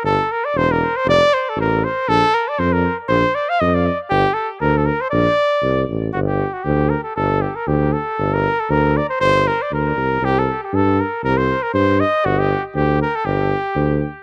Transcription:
X:1
M:2/4
L:1/16
Q:"Swing 16ths" 1/4=118
K:Bb
V:1 name="Cornet"
A2 B d c B2 c | d2 c A B2 c2 | A2 B d c B2 z | c2 d f e d2 z |
G2 A z B A B c | d6 z2 | [K:Gm] ^F G2 F G2 B A | A2 G B G2 A2- |
A B2 A B2 d c | c2 B d B4 | G A2 G A2 B2 | B c2 B c2 e2 |
^F G2 z G2 B A | G6 z2 |]
V:2 name="Tuba" clef=bass
G,,,2 z2 =E,,,4 | F,,,2 z2 A,,,4 | B,,,2 z2 F,,4 | B,,,2 z2 F,,4 |
G,,,2 z2 D,,4 | B,,,2 z2 C,,2 A,,,2 | [K:Gm] G,,,4 D,,4 | G,,,4 D,,4 |
G,,,4 D,,4 | G,,,4 D,,2 C,,2 | C,,4 G,,4 | C,,4 G,,4 |
G,,,4 D,,4 | G,,,4 D,,4 |]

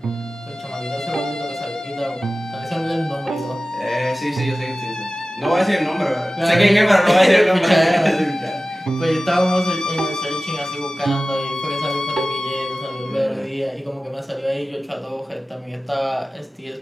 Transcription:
X:1
M:4/4
L:1/8
Q:1/4=55
K:Gdor
V:1 name="Violin"
f4 g2 b2 | a2 g2 d2 g2 | d'4 ^c'4 |]
V:2 name="Violin"
z2 G2 z2 G2 | z2 G2 z2 G2 | z2 G2 z2 A2 |]
V:3 name="Viola"
z2 D2 z2 D2 | z2 F2 z2 F2 | z2 E2 z2 G2 |]
V:4 name="Cello" clef=bass
B,,2 z2 B,,2 z2 | =B,,2 z2 B,,2 z2 | C,2 z2 ^C,2 z2 |]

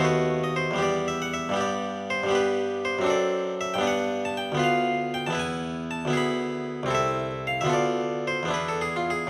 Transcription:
X:1
M:6/8
L:1/16
Q:3/8=78
K:G
V:1 name="Harpsichord"
B3 ^d c2 =d2 e f e2 | d4 c2 B4 c2 | d4 e g f3 a g2 | [K:Ephr] f4 g a ^g4 a2 |
b6 e4 f e | d4 c2 B A ^G F G2 |]
V:2 name="Harpsichord"
[^D,,A,B,F]6 [E,,G,B,G]6 | [G,,G,B,G]6 [G,,G,B,G]6 | [F,,CDA]6 [G,,B,DB]6 | [K:Ephr] [D,,B,FB]6 [E,,B,EB]6 |
[D,,B,E^G]6 [C,,CEA]6 | [D,,B,FA]6 [E,,B,DE]6 |]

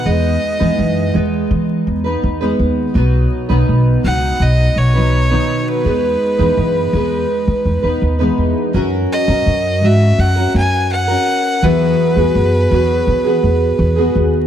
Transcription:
X:1
M:4/4
L:1/16
Q:1/4=83
K:Elyd
V:1 name="Fiddle"
d6 z8 z2 | z6 f2 d2 c4- c B- | B12 z4 | z2 d4 e2 f2 g2 f4 |
B12- B2 z2 |]
V:2 name="Steel-string acoustic guitar"
[G,B,DB]3 [E,G,B,DB]3 [G,B,DB]4- [G,B,DB] [B,DB]2 [G,B,DB]3 | [F,B,DB]3 [B,,D,F,B,DB]3 [F,B,DB]4- [F,B,DB] [F,B,DB]2 [B,,D,F,B,DB]3 | [G,B,DB]3 [E,G,B,DB]3 [G,B,DB]4- [G,B,DB] [B,DB]2 [E,G,B,DB]3 | [F,CFA]3 [CFA]3 [F,CFA]3 [CFA]4 [CFA]3 |
[E,F,B,FG]3 [B,FG]3 [F,B,FG]3 [B,FG]4 [B,FG]3 |]
V:3 name="Upright bass" clef=bass
E,,2 z E,, F,,2 E,,2 E,2 E,,2 E,,2 D,,2 | B,,,2 z B,,, B,,,2 C,,2 B,,,2 B,,,4 z2 | E,,2 z E,, F,,2 E,,2 z E, E,, E,, D,,2 E,, z | F,,2 z F,, F,,2 G,,2 F,,2 F,,4 z2 |
E,,2 z E,, F,,2 E,,2 E,2 E,,2 E,,2 D,,2 |]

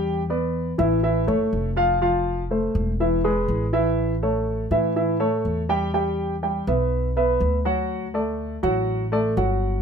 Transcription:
X:1
M:4/4
L:1/8
Q:1/4=122
K:Edor
V:1 name="Grand piano"
[G,Gg] [B,Bd]2 [E,Ee] [E,Ee] [A,Ac]2 [=F,=F=f] | [=F,=F=f]2 [A,A=c]2 [E,Ee] [^G,^GB]2 [E,Ee]- | [E,Ee] [A,Ac]2 [E,Ee] [E,Ee] [A,Ac]2 [G,Gg] | [G,Gg]2 [G,Gg] [B,Be]2 [B,Be]2 [F,Ff]- |
[F,Ff] [A,Ad]2 [F,Ff]2 [A,Ad] [F,Ff]2 |]
V:2 name="Upright bass" clef=bass
E,,3 A,,,2 F,,, =F,,,2- | =F,,,3 E,,,3 A,,,2- | A,,,3 A,,3 E,,2- | E,,3 B,,,3 D,,2- |
D,,3 A,,,3 G,,,2 |]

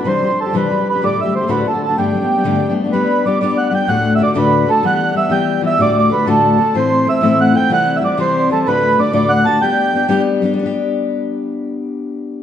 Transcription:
X:1
M:6/8
L:1/16
Q:3/8=126
K:G
V:1 name="Accordion"
c4 A2 B4 B2 | d2 e2 c2 B2 A2 A2 | G8- G2 z2 | B4 d2 d2 f3/2 f/2 g2 |
f3 e d2 B4 A2 | f4 e2 g4 e2 | d2 d2 B2 A6 | c4 e2 e2 f2 g2 |
f3 e d2 c4 A2 | B4 d2 d2 f2 a2 | g8 z4 | z12 |
z12 |]
V:2 name="Steel-string acoustic guitar"
[C,E,G,DG]2 [E,G,DG] [DG]2 [G,DG] [C,E,G,DG]2 [E,G,DG] [G,DG]2 [G,DG] | [D,,A,,D,G,A,G]2 [D,G,A,G] [D,G,A,G]2 [D,G,A,G] [D,,A,,D,A,DF]2 [D,A,DF] [D,A,DF]2 [D,A,DF] | [G,,D,G,A,B,D]2 [G,A,B,D] [G,A,B,D]2 [G,A,B,D] [G,,D,G,A,B,D]2 [G,A,B,D] [G,A,B,D]2 [G,A,B,D] | [G,B,DG]4 [G,B,DG]2 [G,B,DG]4 [G,B,DG]2 |
[D,,A,,D,A,DF]4 [D,A,DF]2 [D,,A,,D,A,DF]4 [D,A,DF]2 | [E,G,B,G]4 [E,G,B,G]2 [E,G,B,G]4 [E,G,B,G]2 | [D,,A,,D,A,DF]4 [D,A,DF]2 [D,,A,,D,A,DF]4 [D,A,DF]2 | [A,,E,A,CE]4 [E,A,CE]2 [A,,E,A,CE]4 [E,A,CE]2 |
[C,E,G,CE]4 [E,G,CE]2 [C,E,G,CE]4 [E,G,CE]2 | [D,,A,,D,A,DF]4 [D,A,DF]2 [D,,A,,D,A,DF]4 [D,A,DF]2 | [G,B,DG]4 [G,B,DG]2 [G,B,DG]4 [G,B,DG]2 | [G,B,DG]12- |
[G,B,DG]12 |]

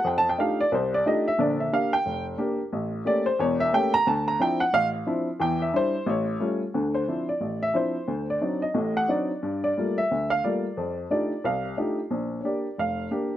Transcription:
X:1
M:4/4
L:1/8
Q:"Swing" 1/4=179
K:Dm
V:1 name="Upright piano"
(3g a g f d c d _e =e | d e f g2 z3 | z2 d c ^c e g b | a b g ^f =f z3 |
g e c2 ^c3 z | z c2 d2 e c2- | c d2 _e2 ^f d2- | d d2 e2 f d2- |
d z d2 f2 z2 | z2 [^cd]2 f2 z2 |]
V:2 name="Upright piano"
F,,2 [A,D_EFG] z C,,2 [A,DEFG] z | [B,,,D,]2 [B,DG] z F,,,2 [B,DG] z | A,,,2 [A,B,^CG] z [E,,,E,,]2 [A,B,CG] z | D,,2 [F,CDE] z A,,,2 [F,CDE] z |
[E,,E,]2 [G,DE] z A,,,2 [G,A,^C^E] z | [D,,D,]2 [F,CDE] z A,,,2 [F,CDE] z | D,,2 [^F,CD_E] z [A,,,A,,]2 [F,CDE] z | G,,2 [G,A,B,F] z D,,2 [G,A,B,F] z |
F,,2 [A,D_EFG] z C,,2 [A,DEFG] z | B,,,2 [B,DG] z F,,,2 [B,DG] z |]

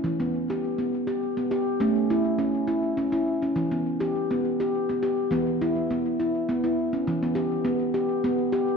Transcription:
X:1
M:3/4
L:1/16
Q:"Swing 16ths" 1/4=103
K:none
V:1 name="Handpan"
z B,2 G2 B,2 G2 B, G2 | ^C2 E2 C2 E2 C E2 C | z B,2 G2 B,2 G2 B, G2 | B,2 E2 B,2 E2 B, E2 ^C |
z B, G2 B,2 G2 B,2 G2 |]
V:2 name="Handpan" clef=bass
E,12 | A,12 | E,12 | E,12 |
E,12 |]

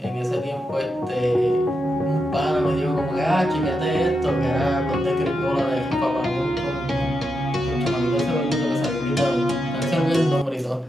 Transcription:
X:1
M:4/4
L:1/8
Q:1/4=92
K:Ebm
V:1 name="Twelve-string acoustic guitar"
G D E G G D D G | G D E G G D D G | F D E F F D D G | F D E F F D D G |]
V:2 name="Ambient pad" clef=bass
[E,,E,DG]8- | [E,,E,DG]8 | [D,,D,Cf]8- | [D,,D,Cf]8 |]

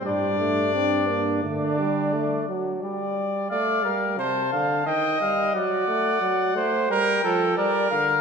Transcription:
X:1
M:4/4
L:1/8
Q:1/4=88
K:Gm
V:1 name="Trumpet"
d4 d3 z | d2 f2 a2 g f | ^f4 g2 d =f |]
V:2 name="Trumpet"
D4 D3 z | z2 d B c f e2 | d3 c B A B2 |]
V:3 name="Trombone" clef=bass
G, A, C B, A, G, A, ^F, | G,2 A, G, C, D, E, G, | ^F, A, F, A, G, =F, G, D, |]
V:4 name="Bass trombone" clef=bass
G,,4 D,3 z | z8 | z8 |]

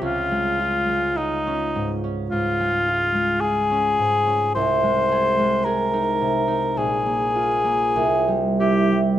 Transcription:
X:1
M:4/4
L:1/16
Q:1/4=53
K:Dblyd
V:1 name="Cor anglais"
F4 E3 z F4 A4 | c4 B4 A6 G2 |]
V:2 name="Harp"
[D,,A,F] A, F A, F D A,, D A,, A, F A, F D A,, D | C,, A, A A, A E C, E B,,, B, F B, C,, G, =E G, |]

